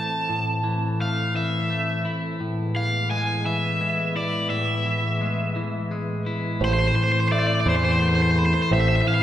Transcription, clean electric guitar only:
Already playing: E3 A3
0.29 A2
0.64 E3
1.00 A3
1.35 E3
1.70 A3
2.05 E4
2.40 A2
2.75 E3
3.10 G#3
3.45 E3
3.81 G#3
4.16 E4
4.51 A2
4.86 E3
5.21 G#3
5.56 E3
5.91 G#3
6.26 E4
6.61 A2
6.96 E3
7.32 A3
7.66 E3
8.02 A3
8.72 A2
9.07 E3

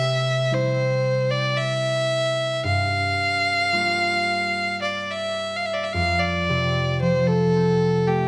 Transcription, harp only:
Already playing: C3 A3 C4
0.51 G3 C4 E4
2.64 G2
3.72 G3 A#3 F4
5.94 F2
6.49 C3
7.02 F3
7.56 C4
8.07 A3

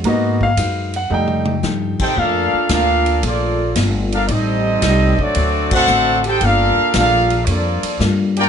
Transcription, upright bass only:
0.04 G#2
0.57 F#2
1.10 F2
1.63 G2
2.00 muted upright bass stroke
2.17 F2
2.53 muted upright bass stroke
2.69 D2
3.23 A#1
3.76 G1
4.29 A1
4.82 C2
5.19 muted upright bass stroke
5.35 D2
5.88 A1
6.41 G1
6.78 muted upright bass stroke
6.94 A#1
7.47 F2
7.83 muted upright bass stroke
7.99 G2

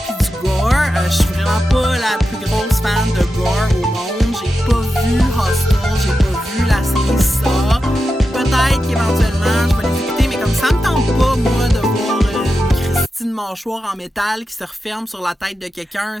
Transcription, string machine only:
Already playing: E5
0.71 D5 G5 E6
2.46 A4 C6
4.46 A4 G5 F6
6.71 C4 E6
8.70 D5 G5 E6
10.46 A4
12.45 F6

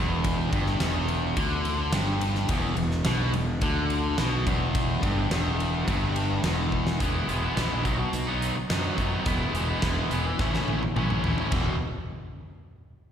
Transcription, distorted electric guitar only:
Already playing: E2
0.53 G2
0.81 E2
1.36 D3
1.93 G2
2.49 E2
2.77 E2
3.05 B2
3.34 E2
3.62 D3
4.18 B2
4.46 E2
5.03 G2
5.31 E2
5.88 G2
6.44 E2
7.00 E3 G#3 B3 E4
7.28 E3 G#3 B3 E4
7.42 G#3 B3 E4
7.56 E3 G#3 B3 E4
7.85 B2 D#3 F#3 B3 D#4
7.99 muted distorted electric guitar stroke
8.27 F#3 B3 D#4
8.56 muted distorted electric guitar stroke
8.70 B2 D#3 F#3 B3 D#4
8.98 D#3 F#3 B3 D#4
9.12 F#3 B3 D#4
9.26 E3 G#3 B3 E4
9.55 E3 G#3 B3 E4
9.68 G#3 B3 E4
9.83 E3 G#3 B3 E4
10.11 E3 G#3 B3 E4
10.27 muted distorted electric guitar stroke
10.40 A2 E3 A3 C#4 E4
10.54 A3 C#4 E4
10.82 muted distorted electric guitar stroke
10.96 A2 E3 A3 C#4 E4
11.24 E3 A3 C#4 E4
11.38 A3 C#4 E4
11.52 E2 B2 E3

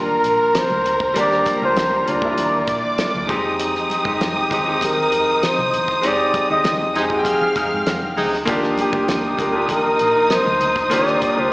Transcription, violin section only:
Already playing: A#4 A#5
2.68 D5 D6
3.29 D#4 D#6
7.26 F5 F6
8.47 D#4 D#6

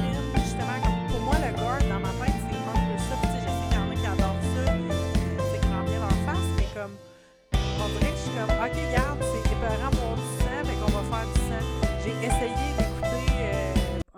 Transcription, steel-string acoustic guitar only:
Already playing: A#2 F3 A3 D4 F4
0.12 A3 D4 F4
0.35 F3 A3 D4 F4
0.59 A3 D4 F4
0.83 A#2 F3 A3 D4 F4
1.07 A3 D4 F4
1.31 F3 A3 D4 F4
1.55 A3 D4 F4
1.79 A#2 F3 A3 D4 F4
2.02 A3 D4 F4
2.26 F3 A3 D4 F4
2.51 A3 D4 F4
2.75 A#2 F3 A3 D4 F4
2.98 A3 D4 F4
3.22 F3 A3 D4 F4
3.47 A3 C4 E4
3.71 F3 A3 C4 E4
3.95 A3 C4 E4
4.18 F3 A3 C4 E4
4.42 A3 C4 E4
4.67 F3 A3 C4 E4
4.91 A3 C4 E4
5.13 F3 A3 C4 E4
5.37 A3 C4 E4
5.61 F3 A3 C4 E4
5.85 A3 C4 E4
6.09 F3 A3 C4 E4
6.33 A3 C4 E4
7.52 C3 G3 B3 E4
7.76 G3 B3 E4
8.00 C3 G3 B3 E4
8.25 G3 B3 E4
8.48 C3 G3 B3 E4
8.72 G3 B3 E4
8.96 C3 G3 B3 E4
9.20 G3 B3 E4
9.44 C3 G3 B3 E4
9.67 G3 B3 E4
9.91 C3 G3 B3 E4
10.14 G3 B3 E4
10.38 C3 G3 B3 E4
10.62 G3 B3 E4
10.86 C3 G3 B3 E4
11.10 G3 B3 E4
11.34 C3 G3 B3 E4
11.58 G3 B3 E4
11.82 C3 G3 B3 E4
12.06 G3 B3 E4
12.30 C3 G3 B3 E4
12.54 G3 B3 E4
12.79 C3 G3 B3 E4
13.03 G3 B3 E4
13.26 C3 G3 B3 E4
13.51 G3 B3 E4
13.74 C3 G3 B3 E4

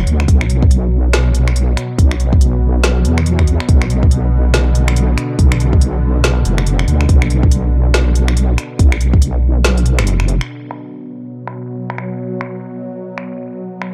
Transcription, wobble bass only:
0.07 D2
0.28 B1
1.98 B1
3.05 E2
3.69 B1
5.39 B1
6.45 F#1
6.88 D2
7.09 B1
8.79 B1
9.99 F#1

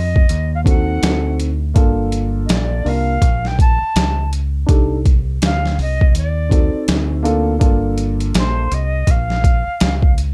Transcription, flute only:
Already playing: D#5
0.54 F5
0.68 F#5
2.45 D#5
2.51 D5
2.88 F5
3.46 G5
3.60 A5
5.44 F5
5.81 D#5
6.17 D5
8.37 C5
8.73 D#5
9.10 F5

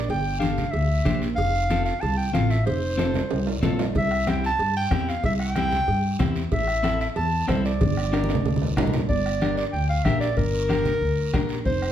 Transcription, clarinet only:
0.10 G5
0.39 F5
0.71 E5
1.36 F5
1.85 F5
2.01 A5
2.17 G5
2.34 F5
2.51 E5
2.66 C5
3.97 E5
4.29 G5
4.46 A5
4.77 G5
5.09 F5
5.25 E5
5.41 G5
6.52 E5
7.01 E5
7.16 A5
7.49 C5
7.66 D5
9.09 D5
9.57 D5
9.73 G5
9.89 F5
10.04 E5
10.20 D5
10.37 A#4
11.66 C5

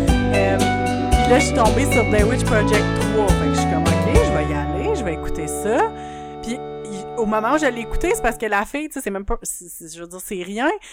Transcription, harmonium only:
0.10 G3 F#4 B4
2.19 A3 C#4 E4
4.16 D3 A3 F#4

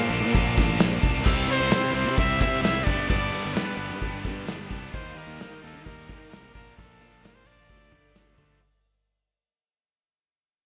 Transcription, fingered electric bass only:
0.09 A#1
0.20 A#2
0.34 A#1
0.57 A1
0.80 A#1
1.03 C2
1.26 C2
1.48 C3
1.60 C2
1.70 C3
1.93 C2
2.04 C3
2.18 C2
2.41 C3
2.61 C2
2.87 G1
3.10 G1
3.32 G2
3.45 G1
3.55 G2
3.77 G1
3.89 G2
4.01 G1
4.25 G2
4.45 G1
4.70 C2
4.93 D#2
5.15 D#3
5.27 D#2
5.40 D#3
5.64 D#2
5.73 D#3
5.86 D#2
6.09 D#3
6.32 C2
6.55 A#1
6.79 A#1
7.00 A#2
7.13 A#1
7.23 A#2
7.45 A#1
7.57 A1
7.69 D2
7.92 D3
8.15 D2
8.38 D3

